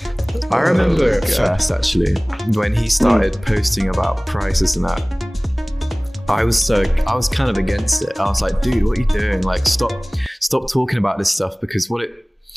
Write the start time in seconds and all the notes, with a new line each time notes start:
0.05 D#1 F4, closed hi-hat
0.19 C#2, closed hi-hat, mid tom, high bongo, high conga, maracas
0.28 kick, snare, maracas
0.42 D#4, maracas
0.52 closed hi-hat
0.66 D#4, maracas
0.75 kick, claves, maracas
0.89 D#1, maracas
0.99 D#1, closed hi-hat
1.12 D#1 C#4, high conga, maracas
1.22 F4, kick, snare, maracas
1.36 D#1, maracas
1.46 closed hi-hat, mid tom, high conga
1.59 D#1 D#4, claves, maracas
1.69 kick, closed hi-hat, maracas
1.83 D#4, maracas
1.93 D#1, closed hi-hat
2.06 C#2, closed hi-hat, maracas
2.16 kick, snare, maracas
2.29 C#4, maracas
2.39 F4, closed hi-hat, mid tom, high conga, claves
2.53 maracas
2.62 kick, maracas
2.77 D#1 D#4, maracas
2.86 D#1, closed hi-hat
3.00 D#1 D#4, high conga, maracas
3.10 kick, snare, maracas
3.23 D#1, high bongo, claves, maracas
3.33 closed hi-hat, mid tom, high conga
3.47 D#1 C#4, maracas
3.56 F4, kick, closed hi-hat, maracas
3.70 mid tom, high conga, maracas
3.80 D#1 A#3, closed hi-hat
3.93 C#2 D#4, closed hi-hat, mid tom, high bongo, high conga, maracas
4.03 kick, snare, claves, maracas
4.17 A#1 A#4, maracas
4.27 D#2 D#4, closed hi-hat
4.41 F#1 D#4, maracas
4.50 C#4 C#5, kick, maracas
4.63 D#1 D#4, maracas
4.74 D#1, closed hi-hat
4.88 D#1, high conga, maracas
4.97 kick, snare, claves, maracas
5.11 D#1 C#4, maracas
5.21 F4, closed hi-hat, mid tom, high conga
5.34 D#1, maracas
5.44 kick, closed hi-hat, maracas
5.58 D#4, maracas
5.68 D#1, closed hi-hat
5.81 C#2 D#4, closed hi-hat, claves, maracas
5.91 kick, snare, maracas
6.06 maracas
6.14 closed hi-hat, mid tom, high conga
6.28 C#4, maracas
6.38 F4, kick, maracas
6.52 D#1, maracas
6.61 D#1, closed hi-hat, claves
6.75 D#1 D#4, high conga, maracas
6.84 kick, snare, maracas
6.98 D#1 D#4, high bongo, maracas
7.08 closed hi-hat, mid tom, high conga
7.22 D#1, maracas
7.32 kick, closed hi-hat, maracas
7.45 C#4, mid tom, claves, maracas
7.55 D#1 F4, closed hi-hat
7.69 C#2, closed hi-hat, mid tom, high bongo, high conga, maracas
7.79 kick, snare, maracas
7.92 D#4, maracas
8.02 closed hi-hat
8.15 D#4, maracas
8.25 kick, claves, maracas
8.39 D#1, maracas
8.49 D#1, closed hi-hat
8.62 D#1 C#4, high conga, maracas
8.72 F4, kick, snare, maracas
8.86 D#1, maracas
8.96 closed hi-hat, mid tom, high conga
9.09 D#1 D#4, claves, maracas
9.19 kick, closed hi-hat, maracas
9.32 D#4, maracas
9.43 D#1, closed hi-hat
9.56 C#2, closed hi-hat, maracas
9.66 kick, snare, maracas
9.80 C#4, maracas
9.89 F4, closed hi-hat, mid tom, high conga, claves
10.03 maracas
10.13 kick, maracas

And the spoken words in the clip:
I remember at first actually when he started posting about prices and that. I was so I was kind of against it. I was like, dude, what are you doing? Like, stop, stop talking about this stuff because what it